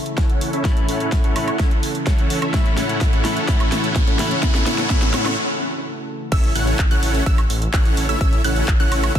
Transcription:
Already playing: C#3 E3 A3 E4 A4, riser
0.06 closed hi-hat
0.18 C#4 E4 A4 C#5 F#5, kick, snare, closed hi-hat
0.30 closed hi-hat
0.41 open hi-hat
0.53 C#4 E4 A4 C#5 E5, closed hi-hat
0.64 A2 E3 A3 C#4 E4 A4 C#5 E5, kick, snare, closed hi-hat
0.77 closed hi-hat
0.89 C#4 E4 A4 C#5 F#5, open hi-hat
1.00 closed hi-hat
1.12 kick, snare, closed hi-hat
1.24 C#4 E4 A4 C#5 F#5, closed hi-hat
1.35 A2 E3 A3 C#4 E4, open hi-hat, high woodblock
1.48 closed hi-hat, high woodblock
1.59 C#4 E4 A4 C#5 E5, kick, snare, closed hi-hat
1.71 closed hi-hat
1.83 open hi-hat
1.95 closed hi-hat
2.07 C#4 E4 A4 C#5 F#5, kick, snare, closed hi-hat
2.19 closed hi-hat
2.30 open hi-hat
2.42 C#4 E4 A4 C#5 E5, closed hi-hat, high woodblock
2.53 A2 E3 A3 C#4 E4 F#4 A4 C#5 E5, kick, snare, closed hi-hat
2.66 closed hi-hat
2.78 C#4 E4 A4 C#5 F#5, snare, open hi-hat
2.89 closed hi-hat
3.01 kick, snare, closed hi-hat
3.13 C#4 E4 A4 C#5 F#5, closed hi-hat
3.24 A2 E3 A3 C#4 E4, snare, open hi-hat
3.37 closed hi-hat
3.47 A2 E3 A3 C#4 E4 A4 C#5 E5, kick, snare, closed hi-hat
3.60 closed hi-hat, high woodblock
3.72 C#4 E4 A4 C#5 F#5, snare, open hi-hat
3.84 closed hi-hat
3.96 kick, snare, closed hi-hat
4.07 C#4 E4 A4 C#5 F#5, closed hi-hat
4.19 A2 E3 A3 C#4 E4, snare, open hi-hat
4.31 closed hi-hat
4.42 A2 E3 A3 C#4 E4 A4 C#5 E5, kick, snare, closed hi-hat
4.55 snare, closed hi-hat
4.66 C#4 E4 A4 C#5 F#5, snare, open hi-hat
4.78 snare, closed hi-hat
4.89 A2 E3 A3 C#4 E4 A4 C#5 E5, kick, snare, closed hi-hat
5.02 snare, closed hi-hat
5.14 C#4 E4 A4 C#5 F#5, snare, open hi-hat, high woodblock
5.26 snare, closed hi-hat, high woodblock
6.32 A1 C#4 E4 A4 C#5 E5 E6, kick, closed hi-hat, crash, impact
6.44 closed hi-hat
6.55 A1 C#4 E4 A4 C#5 F#5 F#6, open hi-hat
6.67 closed hi-hat
6.79 A1, kick, clap, closed hi-hat
6.91 C#4 E4 A4 C#5 F#5 F#6, closed hi-hat
7.03 A1, open hi-hat
7.15 closed hi-hat
7.26 A1 C#4 E4 A4 C#5 E5 E6, kick, closed hi-hat
7.38 closed hi-hat, high woodblock
7.50 A1, open hi-hat
7.62 closed hi-hat
7.73 A1 C#4 E4 A4 C#5 F#5 F#6, kick, clap, closed hi-hat
7.85 closed hi-hat
7.97 A1, open hi-hat
8.09 C#4 E4 A4 C#5 E5 E6, closed hi-hat
8.21 A1 C#4 E4 A4 C#5 E5 E6, kick, closed hi-hat
8.33 closed hi-hat
8.44 A1 C#4 E4 A4 C#5 F#5 F#6, open hi-hat
8.56 closed hi-hat
8.68 A1, kick, clap, closed hi-hat
8.80 C#4 E4 A4 C#5 F#5 F#6, closed hi-hat
8.92 A1, open hi-hat, high woodblock
9.04 closed hi-hat, high woodblock
9.15 A1 C#4 E4 A4 C#5 E5 E6, kick, closed hi-hat

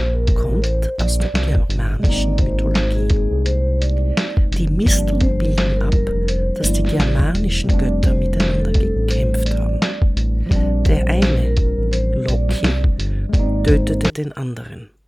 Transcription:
Already playing: A#1 C5
0.14 A#4
0.27 A#4, kick, closed hi-hat
0.49 A1
0.62 C5, closed hi-hat
0.98 A#1 D5, closed hi-hat
1.20 snare
1.34 C2, snare, closed hi-hat
1.55 kick
1.69 G1, closed hi-hat
2.00 G#3 A#3 D5
2.04 G#1 B3, kick, closed hi-hat
2.10 C4 D#4
2.38 C5, kick, closed hi-hat
2.74 C5, snare, closed hi-hat
2.95 G#4
3.10 G#4, kick, closed hi-hat
3.31 C2
3.45 C5, closed hi-hat
3.81 D5, closed hi-hat
4.17 snare, closed hi-hat
4.37 kick
4.51 F#1, closed hi-hat
4.83 G1 F3 G3, kick
4.87 A#3 D5, closed hi-hat
4.93 C4
4.99 D4
5.20 C5, kick, closed hi-hat
5.57 C5, snare, closed hi-hat
5.77 A#4
5.92 A#4, kick, closed hi-hat
6.13 F1
6.28 C5, closed hi-hat
6.61 G1 F3 A3 A#3 D5, closed hi-hat
6.66 E4
6.85 snare
6.98 A1, snare, closed hi-hat
7.19 kick
7.34 E1, closed hi-hat
7.64 G3 A3
7.69 F1 C4 D5, kick, closed hi-hat
7.74 D4
8.03 C5, kick, closed hi-hat
8.40 C5, snare, closed hi-hat
8.60 A4
8.74 A4, kick, closed hi-hat
8.96 A1
9.10 C5, closed hi-hat
9.46 D5, closed hi-hat
9.82 snare, closed hi-hat
10.02 kick
10.16 A1, closed hi-hat
10.46 F3 G3
10.51 A#1 C4 D5, kick, closed hi-hat
10.56 D4
10.85 C5, kick, closed hi-hat
11.22 C5, snare, closed hi-hat
11.43 A#4
11.57 A#4, kick, closed hi-hat
11.78 A1
11.91 C5, closed hi-hat
12.28 A#1 D5, closed hi-hat
12.49 snare
12.63 C2, snare, closed hi-hat
12.84 kick
12.98 G1, closed hi-hat
13.29 G#3 A#3 D5
13.33 G#1 B3, kick, closed hi-hat
13.39 C4 D#4
13.68 C5, kick, closed hi-hat
14.04 C5, snare, closed hi-hat

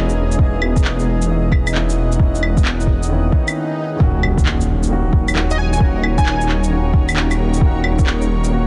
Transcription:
Already playing: E1 A#3 B3 C#4 D#4 E4 G#4 D#5 G#5 A#5
0.09 shaker
0.32 D#4, shaker
0.38 E1 B3 C#4, kick
0.43 E4
0.62 claves
0.74 F#5, kick, shaker
0.84 clap
0.99 shaker
1.13 D#5
1.22 shaker
1.27 B3 C#4 D#4 E4
1.52 kick, claves
1.67 claves, shaker
1.73 B3 C#4 D#4 E4, clap
1.90 shaker
2.12 D#4, shaker
2.18 E1 B3 C#4, kick
2.23 E4
2.35 shaker
2.43 claves
2.57 kick, shaker
2.65 clap
2.80 shaker
2.87 kick
3.03 shaker
3.08 D#3 B3 C#4, swell
3.13 E4
3.30 D#3 B3 C#4, kick
3.34 E4
3.48 claves, shaker
3.96 D#1 D#3 A#3
4.00 C#4 D#4 F#4, kick, impact
4.09 A#4 C#5
4.23 claves
4.38 kick, shaker
4.46 clap
4.61 shaker
4.83 shaker
4.88 D#3 A#3 C#4
4.92 F#4
5.13 kick
5.28 claves, shaker
5.33 D#3 A#3 C#4, clap
5.37 F#4
5.51 D#5, shaker
5.58 G#5
5.73 D#3 G#5, shaker
5.79 D#1 A#3 C#4, kick
5.84 F#4
6.04 claves
6.18 G#5, kick, shaker
6.26 clap
6.41 shaker
6.49 clap
6.64 shaker
6.69 D#3 A#3 C#4
6.73 F#4
6.93 D#1, kick
7.09 claves, shaker
7.14 D#3 A#3 C#4, clap
7.18 F#4
7.31 claves, shaker
7.54 D#3, shaker
7.60 D#1 A#3 C#4, kick
7.65 F#4
7.84 claves
7.99 kick, shaker
8.06 clap
8.22 shaker
8.44 shaker
8.50 D#3 A#3 C#4 F#4

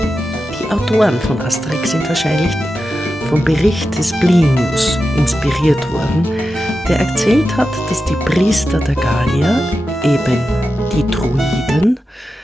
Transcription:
Already playing: E5
0.03 E2 C3 C4 E4, high bongo, low bongo, high conga, short guiro, claves, maracas
0.18 D5, high bongo, high conga, short guiro, maracas
0.33 B2 B3 B4, high bongo, high conga, long guiro, maracas
0.48 D3 D4 E4 E5, high bongo, high conga, maracas
0.63 C5, high bongo, high conga, short guiro, claves, maracas
0.78 G#2 B2 B3 B4, high conga, short guiro, maracas
0.93 high bongo, high conga, long guiro, claves, maracas
1.09 D3 D4 E4, high conga, maracas
1.24 A2, high bongo, low bongo, high conga, short guiro, maracas
1.39 C3 C4 C5, high bongo, high conga, short guiro, maracas
1.54 high bongo, high conga, long guiro, claves, maracas
1.69 C3 C4 C5 D5, high bongo, high conga, maracas
1.84 E5, high bongo, high conga, short guiro, maracas
1.99 E2 E3 E4 G4 F5, high conga, short guiro, claves, maracas
2.14 G5, high bongo, high conga, long guiro, maracas
2.30 C3 C4 C5, high conga, maracas
2.45 G2 E3 E4 G4, high bongo, low bongo, high conga, short guiro, claves, maracas
2.60 E5, high bongo, high conga, short guiro, maracas
2.75 A#2 A#3 A#4 D5, high bongo, high conga, long guiro, maracas
2.90 D3 D4 F4, high bongo, high conga, maracas
3.05 high bongo, high conga, short guiro, claves, maracas
3.20 C2 A#2 A#3 A#4, high bongo, high conga, short guiro, maracas
3.36 low bongo, high conga, long guiro, claves, maracas
3.51 E3 E4 G4, high conga, maracas
3.66 F2, high conga, short guiro, maracas
3.81 A2 A3 A4, low bongo, short guiro, maracas
3.96 high bongo, high conga, long guiro, claves, maracas
4.11 A2 A3 A4 G5, high bongo, high conga, maracas
4.26 F5, high bongo, high conga, short guiro, maracas
4.41 C2 C3 C4 E4 D5, high conga, short guiro, claves, maracas
4.57 E5, high bongo, high conga, long guiro, maracas
4.71 A2 A3 A4 E5, high conga, maracas
4.87 C2 C3 C4 E4, high bongo, low bongo, high conga, short guiro, claves, maracas
5.01 D5, high bongo, high conga, short guiro, maracas
5.17 A#2 A#3 A#4, high bongo, high conga, long guiro, maracas
5.32 E3 E4 G4 E5, high bongo, high conga, maracas
5.47 C5, high bongo, high conga, short guiro, claves, maracas
5.62 C2 A#2 A#3 A#4, high conga, short guiro, maracas
5.78 high bongo, high conga, long guiro, claves, maracas
5.94 E3 E4 G4, high conga, maracas
6.08 F2, high bongo, low bongo, high conga, short guiro, maracas
6.24 A2 A3 A4, high bongo, high conga, short guiro, maracas
6.39 high bongo, high conga, long guiro, claves, maracas
6.54 A2 A3 A4 G5, high bongo, high conga, maracas
6.69 high bongo, high conga, short guiro, maracas
6.84 C2 C3 E3 C4 F5, high conga, short guiro, claves, maracas
7.00 high bongo, high conga, long guiro, maracas
7.15 A2 A3 A4 D5, high conga, maracas
7.29 G#1 C3 C4 E4, high bongo, low bongo, high conga, short guiro, claves, maracas
7.45 C5, high bongo, high conga, short guiro, maracas
7.60 C3 C4 C5, high bongo, long guiro, maracas
7.75 D#3 D#4 F#4, high bongo, high conga, maracas
7.90 high bongo, high conga, short guiro, claves, maracas
8.05 D#2 C3 C4 C5, high conga, short guiro, maracas
8.21 high bongo, high conga, long guiro, claves, maracas
8.36 D#3 D#4 F#4, high conga, maracas
8.51 C#2, high bongo, low bongo, high conga, short guiro, maracas
8.66 C#3 C#4 C#5, high bongo, high conga, short guiro, maracas
8.81 high bongo, high conga, long guiro, claves, maracas
8.96 C#3 C#4 C5, high bongo, high conga, maracas
9.11 high bongo, high conga, short guiro, maracas
9.26 F2 F3 F4 G#4 C#5, high conga, low conga, short guiro, claves, maracas
9.42 C#3 C#4 C#5 F5, high bongo, high conga, low conga, long guiro, maracas
9.57 F3 F4 G#4, high conga, maracas
9.72 E2, high bongo, low bongo, high conga, short guiro, claves, maracas
9.87 E3 E4 E5, high bongo, high conga, short guiro, maracas
10.02 E3 E4 E5, high bongo, high conga, long guiro, maracas
10.17 G#3 G#4 B4, high bongo, high conga, maracas
10.33 high bongo, high conga, short guiro, claves, maracas
10.47 B1 G#3 G#4 B4, short guiro, maracas
10.63 high bongo, high conga, long guiro, claves, maracas
10.78 G#3 G#4 B4, high bongo, high conga
10.92 A1, high bongo, low bongo, high conga, short guiro, maracas
11.08 F3 G#4 A4, high bongo, high conga, short guiro, maracas
11.23 high bongo, high conga, long guiro, claves, maracas
11.38 E3 E4 E5 F#5, high bongo, high conga, maracas
11.53 high bongo, high conga, short guiro, maracas
11.68 E2 G#3 G#4 A4 A5, high conga, low conga, short guiro, claves, maracas

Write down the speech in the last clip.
Die Autoren von Asterix sind wahrscheinlich vom Bericht des Plinius inspiriert worden, der erzählt hat, dass die Priester der Gallier, eben die Druiden,